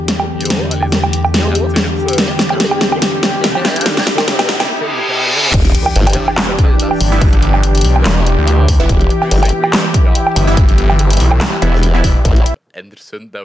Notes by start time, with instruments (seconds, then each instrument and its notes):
Already playing: analog synth pad E2 D3 G4, riser
0.08 snare, closed hi-hat
0.20 low woodblock
0.41 closed hi-hat
0.45 closed hi-hat
0.50 snare, closed hi-hat
0.71 closed hi-hat
0.83 low woodblock
0.92 snare, closed hi-hat
1.04 low woodblock
1.13 closed hi-hat
1.25 low woodblock
1.34 snare, closed hi-hat
1.55 closed hi-hat
1.76 snare, closed hi-hat
2.08 closed hi-hat
2.13 closed hi-hat
2.18 snare, closed hi-hat
2.39 snare, closed hi-hat
2.50 low woodblock
2.60 snare, closed hi-hat
2.71 low woodblock
2.81 snare, closed hi-hat
2.92 low woodblock
3.02 snare, closed hi-hat
3.23 snare, closed hi-hat
3.44 snare, closed hi-hat
3.55 low woodblock
3.65 snare
3.76 closed hi-hat
3.81 closed hi-hat
3.86 snare, closed hi-hat
3.97 snare
4.07 snare, closed hi-hat
4.18 snare, low woodblock
4.28 snare, closed hi-hat
4.39 snare, low woodblock
4.49 snare, closed hi-hat
4.60 snare, low woodblock
4.70 reverse cymbal
5.54 wobble bass E1, analog synth pad E3 D4 G4, kick, closed hi-hat, crash, sub drop
5.65 closed hi-hat
5.75 closed hi-hat
5.86 low woodblock
5.96 wobble bass G1, closed hi-hat
6.07 closed hi-hat, low woodblock
6.10 closed hi-hat
6.13 closed hi-hat
6.28 low woodblock
6.38 snare, clap, closed hi-hat
6.59 kick, closed hi-hat
6.80 closed hi-hat
6.91 low woodblock
7.00 detuned saw bass G1, open hi-hat
7.12 supersaw synth E3 B3 E4
7.21 kick, closed hi-hat
7.33 closed hi-hat
7.42 closed hi-hat
7.54 low woodblock
7.63 closed hi-hat
7.75 closed hi-hat
7.77 closed hi-hat
7.81 detuned saw bass B1, closed hi-hat, open hi-hat
7.96 low woodblock
8.05 detuned saw bass E1, snare, clap, closed hi-hat
8.27 closed hi-hat
8.38 detuned saw bass D2
8.47 closed hi-hat
8.68 kick, open hi-hat
8.80 wobble bass F#1, supersaw synth E3 B3 E4
8.89 wobble bass E1, analog synth pad E4, kick, closed hi-hat
9.01 closed hi-hat
9.10 closed hi-hat
9.22 low woodblock
9.31 wobble bass G1, closed hi-hat
9.43 closed hi-hat, low woodblock
9.45 closed hi-hat
9.49 closed hi-hat
9.64 low woodblock
9.73 snare, clap, closed hi-hat
9.94 kick, closed hi-hat
10.15 closed hi-hat
10.27 low woodblock
10.36 detuned saw bass G1, open hi-hat
10.47 supersaw synth E3 B3 E4
10.57 kick, closed hi-hat
10.69 closed hi-hat
10.78 closed hi-hat
10.90 low woodblock
10.99 closed hi-hat
11.10 closed hi-hat
11.13 closed hi-hat
11.17 detuned saw bass B1, closed hi-hat, open hi-hat
11.31 low woodblock
11.41 snare, clap, closed hi-hat
11.62 wobble bass E1, supersaw synth E3 B3 E4, closed hi-hat
11.83 closed hi-hat
11.94 supersaw synth E3 B3 E4
12.04 detuned saw bass E1, kick, open hi-hat
12.25 wobble bass A1, analog synth pad A3 C4, kick, closed hi-hat
12.36 closed hi-hat
12.46 closed hi-hat